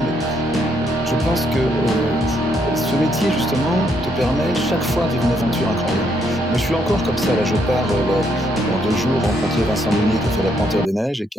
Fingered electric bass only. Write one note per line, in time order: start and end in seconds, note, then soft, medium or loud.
0.00 0.18 A#1 medium
0.20 0.52 D#1 medium
0.53 0.85 D#1 medium
0.87 1.19 D#1 medium
1.20 1.52 D#1 medium
1.54 1.86 C2 medium
1.87 2.19 D#1 medium
2.21 2.52 D#1 medium
2.54 3.18 A#1 loud
3.21 3.53 D#1 medium
3.54 3.86 E1 medium
3.88 4.20 F1 medium
4.21 4.53 F1 medium
4.55 4.87 F1 medium
4.88 5.20 F1 medium
5.22 5.54 C2 medium
5.55 5.87 F1 medium
5.89 6.21 F1 medium
6.22 6.54 F1 medium
6.55 6.87 F1 medium
6.89 7.21 D#1 medium
7.23 7.55 F1 medium
7.56 7.88 F1 medium
7.89 8.53 C2 medium
8.57 8.89 F1 medium
8.90 9.24 F1 medium
9.24 9.55 D#1 medium
9.58 9.89 D#1 medium
9.91 10.22 D#1 medium
10.24 10.56 D#1 medium
10.58 10.86 A#1 medium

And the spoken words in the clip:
Mais je pense que euh, ce métier justement te permet chaque fois de vivre une aventure incroyable. Mais je suis encore comme ça. Là, je pars euh, dans deux jours rencontrer Vincent Munier qui a fait La Panthère des Neiges et qui